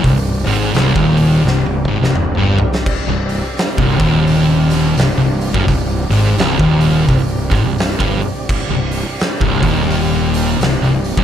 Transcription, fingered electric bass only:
X:1
M:4/4
L:1/16
Q:"Swing" 1/4=85
K:Cm
V:1 name="Fingered electric bass" clef=bass
C,,,2 A,,,2 C,,, E,,,3 C,,,2 A,,, C,,,2 G,,, z2 | z C,,,2 z2 C,,, E,,,6 C,,, C,,,2 ^F,,, | C,,,2 A,,,2 C,,, E,,,3 C,,,2 A,,, C,,,2 G,,, z2 | z C,,,2 z2 C,,, E,,,6 C,,, C,,,2 ^F,,, |]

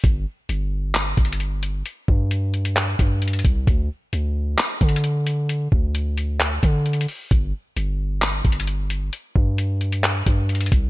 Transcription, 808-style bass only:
X:1
M:4/4
L:1/8
Q:1/4=132
K:Cdor
V:1 name="808-style bass" clef=bass
G,,, z G,,,3 G,,,3 | z G,,4 G,,2 C,, | D,, z D,,2 z D,3- | D, D,,4 D,2 z |
G,,, z G,,,3 G,,,3 | z G,,4 G,,2 C,, |]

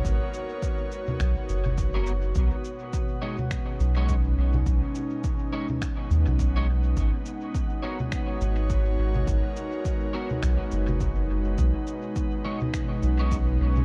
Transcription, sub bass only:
X:1
M:4/4
L:1/16
Q:"Swing 16ths" 1/4=104
K:G#m
V:1 name="Sub bass" clef=bass
G,,, z6 z B,,, z F,,,6 | B,,, z8 z B,,,4 B,,,2 | B,,, z8 z D,, B,,,4- B,,, | G,,, z8 z G,,,4 G,,,2 |
G,,, z6 z B,,, z F,,,6 | B,,, z8 z B,,,4 B,,,2 |]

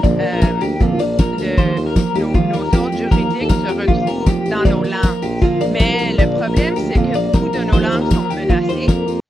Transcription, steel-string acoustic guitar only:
X:1
M:4/4
L:1/8
Q:1/4=156
K:Bb
V:1 name="Steel-string acoustic guitar"
[B,,D,F,B,DB] [F,B,DB] [F,B,DB] [F,B,DB] [B,,D,F,B,DB] [F,B,DB] [F,B,DB] [F,B,DB] | [E,F,B,FG] [B,FG] [F,B,FG] [B,FG] [E,F,B,FG] [B,FG] [F,B,FG] [B,FG] | [E,F,B,FG] [B,FG] [F,B,FG] [B,FG] [E,F,B,FG] [B,FG] [F,B,FG] [B,FG] | [B,,D,F,B,FB] [F,B,FB] [F,B,FB] [F,B,FB] [B,,D,F,B,FB] [F,B,FB] [F,B,FB] [F,B,FB] |
[B,,D,F,B,FB] [F,B,FB] [F,B,FB] [F,B,FB] [B,,D,F,B,FB] [F,B,FB] [F,B,FB] [F,B,FB] | [E,F,B,FG] [B,FG] [F,B,FG] [B,FG] [E,F,B,FG] [B,FG] [F,B,FG] [B,FG] |]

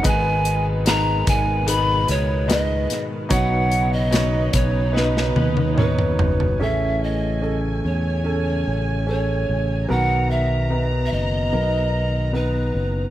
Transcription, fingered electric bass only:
X:1
M:4/4
L:1/8
Q:1/4=74
K:B
V:1 name="Fingered electric bass" clef=bass
G,,,3 G,,,2 C,,2 z | B,,,3 B,,,2 D,,2 F,,, | =A,,,3 E,,2 A,,,2 A,,, | B,,,3 F,,, B,,,3 F,,, |]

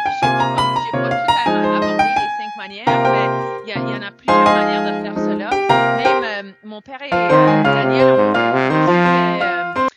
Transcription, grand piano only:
X:1
M:4/4
L:1/8
Q:1/4=170
K:Fm
V:1 name="Grand piano"
g a b =b _b d f b | a c e g a3 z | [Bfgb] [GBcg]3 z4 | [cfac'] [Aefa]3 z3 [Gg] |
[Bfgb]2 [GBcg] z4 z | [F,Ff] [Ccc'] [A,Aa] [Fff']2 [Ccc']2 [Fff']- | [Fff'] [Ccc'] [F,Ff] [Ccc']2 [Fff']2 [Ccc'] |]
V:2 name="Grand piano"
z [C,B,F]3 z [C,B,F] z2 | [F,A,E]3 z4 z | [C,B,F]3 z2 [C,B,F] z2 | [F,A,E]4- [F,A,E] [F,A,E] z2 |
[C,B,F] z6 z | z8 | z8 |]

